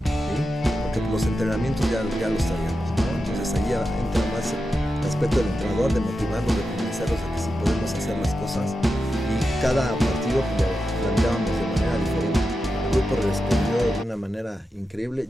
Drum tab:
CC |x---------------|----------------|----------------|----------------|
HH |x-x-x-x-x-x-x-x-|x-x-x-x-x-x-x-x-|x-x-x-x-x-x-x-x-|x-x-x-x-x-x-x-x-|
SD |----o-------o-o-|----o-------o-o-|----o-------o-o-|----o-------o-o-|
BD |o---o---o---o---|o---o---o---o---|o---o---o---o---|o---o---o---o---|

CC |x---------------|----------------|
HH |x-x-xxx-x-xxxxx-|x-xxxxx-x-x-xxxx|
SD |----o-------o---|----o-------o---|
BD |o---o---o---o---|o---o---o---o---|